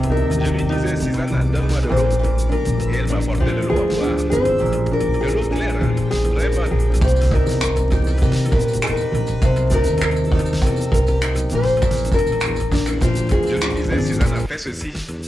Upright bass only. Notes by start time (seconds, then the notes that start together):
Already playing: C2
0.26 D#2
1.01 C3
1.31 C2
1.91 A#1
2.66 A#1
3.40 A#2
3.71 D2
4.31 G#1
4.61 A#1
5.06 A#1
5.81 A#2
6.12 A#1
6.71 A#1
7.01 C2
7.47 C2
8.22 C3
8.52 A#2
9.12 A#1
9.42 C2
9.86 D#2
10.62 C3
10.92 C2
11.52 A#1
12.26 A#1
13.01 A#2
13.32 D2
13.91 G#1
14.21 A#1